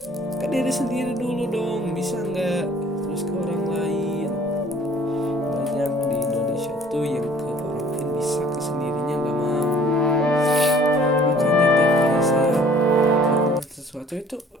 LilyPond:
<<
  \new Staff \with { instrumentName = "French horn" } { \time 6/8 \key d \minor \tempo 4. = 53 d''4 c''8 bes'4 a'8 | g'4 f'8 g'4 d''8 | e'4 d''8 cis''4 bes'8 | a'4 g'8 a'4 r8 |
\key d \dorian f'4 e'8 d''4 c''8 | d''4 c''8 b'4 c''8 | }
  \new Staff \with { instrumentName = "French horn" } { \time 6/8 \key d \minor a4. f4. | bes2. | a2~ a8 r8 | f2. |
\key d \dorian a4. b4. | a4. a4. | }
  \new Staff \with { instrumentName = "French horn" } { \clef bass \time 6/8 \key d \minor f4. f4. | g2. | a4. a4.~ | a2~ a8 r8 |
\key d \dorian d2. | e4. f4. | }
  \new Staff \with { instrumentName = "French horn" } { \clef bass \time 6/8 \key d \minor d2.~ | d2. | cis2~ cis8 r8 | d2.~ |
\key d \dorian d2. | c4. d4. | }
>>